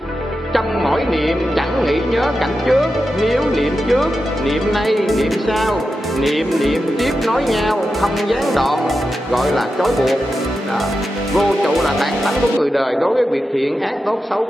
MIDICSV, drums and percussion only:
0, 0, Header, 1, 2, 480
1, 0, Start_track
1, 0, Tempo, 476190
1, 1047, Time_signature, 4, 2, 24, 8
1, 12672, End_track
2, 0, Start_track
2, 0, Title_t, "Drums"
2, 4887, Note_on_c, 9, 36, 117
2, 4887, Note_on_c, 9, 42, 77
2, 4988, Note_off_c, 9, 36, 0
2, 4988, Note_off_c, 9, 42, 0
2, 5010, Note_on_c, 9, 42, 34
2, 5111, Note_off_c, 9, 42, 0
2, 5128, Note_on_c, 9, 46, 99
2, 5228, Note_off_c, 9, 46, 0
2, 5251, Note_on_c, 9, 37, 60
2, 5251, Note_on_c, 9, 42, 52
2, 5352, Note_off_c, 9, 37, 0
2, 5352, Note_off_c, 9, 42, 0
2, 5365, Note_on_c, 9, 39, 120
2, 5367, Note_on_c, 9, 36, 115
2, 5367, Note_on_c, 9, 37, 60
2, 5367, Note_on_c, 9, 42, 76
2, 5466, Note_off_c, 9, 39, 0
2, 5468, Note_off_c, 9, 36, 0
2, 5468, Note_off_c, 9, 37, 0
2, 5468, Note_off_c, 9, 42, 0
2, 5607, Note_on_c, 9, 46, 100
2, 5707, Note_off_c, 9, 46, 0
2, 5731, Note_on_c, 9, 42, 52
2, 5832, Note_off_c, 9, 42, 0
2, 5847, Note_on_c, 9, 36, 120
2, 5848, Note_on_c, 9, 42, 71
2, 5948, Note_off_c, 9, 36, 0
2, 5948, Note_off_c, 9, 42, 0
2, 5971, Note_on_c, 9, 42, 37
2, 6072, Note_off_c, 9, 42, 0
2, 6087, Note_on_c, 9, 46, 94
2, 6188, Note_off_c, 9, 46, 0
2, 6211, Note_on_c, 9, 42, 55
2, 6312, Note_off_c, 9, 42, 0
2, 6325, Note_on_c, 9, 39, 122
2, 6326, Note_on_c, 9, 42, 76
2, 6327, Note_on_c, 9, 36, 112
2, 6425, Note_off_c, 9, 39, 0
2, 6427, Note_off_c, 9, 42, 0
2, 6428, Note_off_c, 9, 36, 0
2, 6567, Note_on_c, 9, 37, 59
2, 6567, Note_on_c, 9, 46, 98
2, 6668, Note_off_c, 9, 37, 0
2, 6668, Note_off_c, 9, 46, 0
2, 6691, Note_on_c, 9, 42, 50
2, 6792, Note_off_c, 9, 42, 0
2, 6807, Note_on_c, 9, 36, 116
2, 6807, Note_on_c, 9, 42, 79
2, 6908, Note_off_c, 9, 36, 0
2, 6908, Note_off_c, 9, 42, 0
2, 6931, Note_on_c, 9, 42, 35
2, 7032, Note_off_c, 9, 42, 0
2, 7047, Note_on_c, 9, 46, 106
2, 7147, Note_off_c, 9, 46, 0
2, 7170, Note_on_c, 9, 37, 64
2, 7170, Note_on_c, 9, 42, 53
2, 7271, Note_off_c, 9, 37, 0
2, 7271, Note_off_c, 9, 42, 0
2, 7286, Note_on_c, 9, 39, 119
2, 7287, Note_on_c, 9, 36, 116
2, 7288, Note_on_c, 9, 37, 58
2, 7288, Note_on_c, 9, 42, 75
2, 7387, Note_off_c, 9, 39, 0
2, 7388, Note_off_c, 9, 36, 0
2, 7388, Note_off_c, 9, 37, 0
2, 7388, Note_off_c, 9, 42, 0
2, 7527, Note_on_c, 9, 46, 102
2, 7628, Note_off_c, 9, 46, 0
2, 7651, Note_on_c, 9, 42, 51
2, 7751, Note_off_c, 9, 42, 0
2, 7767, Note_on_c, 9, 36, 127
2, 7767, Note_on_c, 9, 42, 75
2, 7867, Note_off_c, 9, 36, 0
2, 7868, Note_off_c, 9, 42, 0
2, 7891, Note_on_c, 9, 42, 37
2, 7991, Note_off_c, 9, 42, 0
2, 8007, Note_on_c, 9, 46, 100
2, 8108, Note_off_c, 9, 46, 0
2, 8130, Note_on_c, 9, 42, 51
2, 8231, Note_off_c, 9, 42, 0
2, 8245, Note_on_c, 9, 39, 119
2, 8246, Note_on_c, 9, 36, 118
2, 8247, Note_on_c, 9, 42, 74
2, 8346, Note_off_c, 9, 39, 0
2, 8347, Note_off_c, 9, 36, 0
2, 8347, Note_off_c, 9, 42, 0
2, 8486, Note_on_c, 9, 46, 107
2, 8587, Note_off_c, 9, 46, 0
2, 8610, Note_on_c, 9, 42, 49
2, 8711, Note_off_c, 9, 42, 0
2, 8726, Note_on_c, 9, 36, 121
2, 8726, Note_on_c, 9, 42, 79
2, 8827, Note_off_c, 9, 36, 0
2, 8827, Note_off_c, 9, 42, 0
2, 8850, Note_on_c, 9, 42, 32
2, 8950, Note_off_c, 9, 42, 0
2, 8966, Note_on_c, 9, 46, 105
2, 9067, Note_off_c, 9, 46, 0
2, 9089, Note_on_c, 9, 37, 65
2, 9089, Note_on_c, 9, 42, 50
2, 9190, Note_off_c, 9, 37, 0
2, 9190, Note_off_c, 9, 42, 0
2, 9204, Note_on_c, 9, 39, 121
2, 9206, Note_on_c, 9, 36, 125
2, 9206, Note_on_c, 9, 37, 60
2, 9206, Note_on_c, 9, 42, 78
2, 9305, Note_off_c, 9, 39, 0
2, 9307, Note_off_c, 9, 36, 0
2, 9307, Note_off_c, 9, 37, 0
2, 9307, Note_off_c, 9, 42, 0
2, 9446, Note_on_c, 9, 46, 106
2, 9547, Note_off_c, 9, 46, 0
2, 9569, Note_on_c, 9, 42, 52
2, 9670, Note_off_c, 9, 42, 0
2, 9686, Note_on_c, 9, 36, 126
2, 9686, Note_on_c, 9, 42, 74
2, 9787, Note_off_c, 9, 36, 0
2, 9787, Note_off_c, 9, 42, 0
2, 9809, Note_on_c, 9, 42, 35
2, 9910, Note_off_c, 9, 42, 0
2, 9926, Note_on_c, 9, 46, 105
2, 10027, Note_off_c, 9, 46, 0
2, 10050, Note_on_c, 9, 42, 52
2, 10151, Note_off_c, 9, 42, 0
2, 10165, Note_on_c, 9, 39, 118
2, 10166, Note_on_c, 9, 36, 123
2, 10167, Note_on_c, 9, 42, 78
2, 10266, Note_off_c, 9, 39, 0
2, 10267, Note_off_c, 9, 36, 0
2, 10268, Note_off_c, 9, 42, 0
2, 10407, Note_on_c, 9, 37, 65
2, 10407, Note_on_c, 9, 46, 105
2, 10507, Note_off_c, 9, 37, 0
2, 10507, Note_off_c, 9, 46, 0
2, 10530, Note_on_c, 9, 42, 49
2, 10630, Note_off_c, 9, 42, 0
2, 10647, Note_on_c, 9, 36, 126
2, 10647, Note_on_c, 9, 42, 74
2, 10747, Note_off_c, 9, 36, 0
2, 10748, Note_off_c, 9, 42, 0
2, 10769, Note_on_c, 9, 42, 33
2, 10870, Note_off_c, 9, 42, 0
2, 10886, Note_on_c, 9, 46, 111
2, 10987, Note_off_c, 9, 46, 0
2, 11009, Note_on_c, 9, 37, 70
2, 11009, Note_on_c, 9, 42, 51
2, 11110, Note_off_c, 9, 37, 0
2, 11110, Note_off_c, 9, 42, 0
2, 11124, Note_on_c, 9, 39, 113
2, 11126, Note_on_c, 9, 37, 63
2, 11126, Note_on_c, 9, 42, 77
2, 11127, Note_on_c, 9, 36, 117
2, 11225, Note_off_c, 9, 39, 0
2, 11227, Note_off_c, 9, 37, 0
2, 11227, Note_off_c, 9, 42, 0
2, 11228, Note_off_c, 9, 36, 0
2, 11248, Note_on_c, 9, 39, 32
2, 11349, Note_off_c, 9, 39, 0
2, 11366, Note_on_c, 9, 46, 107
2, 11467, Note_off_c, 9, 46, 0
2, 11490, Note_on_c, 9, 42, 49
2, 11591, Note_off_c, 9, 42, 0
2, 11607, Note_on_c, 9, 36, 125
2, 11607, Note_on_c, 9, 42, 70
2, 11708, Note_off_c, 9, 36, 0
2, 11708, Note_off_c, 9, 42, 0
2, 11731, Note_on_c, 9, 42, 35
2, 11832, Note_off_c, 9, 42, 0
2, 11847, Note_on_c, 9, 46, 102
2, 11948, Note_off_c, 9, 46, 0
2, 11971, Note_on_c, 9, 42, 51
2, 12072, Note_off_c, 9, 42, 0
2, 12085, Note_on_c, 9, 39, 116
2, 12087, Note_on_c, 9, 36, 121
2, 12087, Note_on_c, 9, 42, 71
2, 12186, Note_off_c, 9, 39, 0
2, 12188, Note_off_c, 9, 36, 0
2, 12188, Note_off_c, 9, 42, 0
2, 12211, Note_on_c, 9, 42, 35
2, 12312, Note_off_c, 9, 42, 0
2, 12328, Note_on_c, 9, 46, 106
2, 12428, Note_off_c, 9, 46, 0
2, 12451, Note_on_c, 9, 42, 49
2, 12551, Note_off_c, 9, 42, 0
2, 12567, Note_on_c, 9, 36, 120
2, 12568, Note_on_c, 9, 42, 77
2, 12668, Note_off_c, 9, 36, 0
2, 12669, Note_off_c, 9, 42, 0
2, 12672, End_track
0, 0, End_of_file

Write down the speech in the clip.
trong mỗi niệm chẳng nghĩ nhớ cảnh trước nếu niệm trước niệm nay niệm sau niệm niệm tiếp nói nhau không gián đoạn gọi là trói buộc. À, vô trụ là bản tánh của người đời đối với việc thiện ác tốt xấu